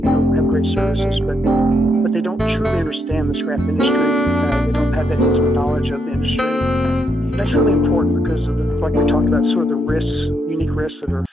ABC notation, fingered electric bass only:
X:1
M:4/4
L:1/16
Q:"Swing 16ths" 1/4=64
K:Bblyd
V:1 name="Fingered electric bass" clef=bass
F,,,2 F,, A,,,2 F,,,3 z2 A,,, F,,, z F,,, z F,, | z2 F,, B,,,2 F,,,3 F,,, z F,,, z F,,,2 A,,, B,,, | F,,,2 F,, B,,,2 F,,,3 z2 B,,, F,,, z F,,, z F,, |]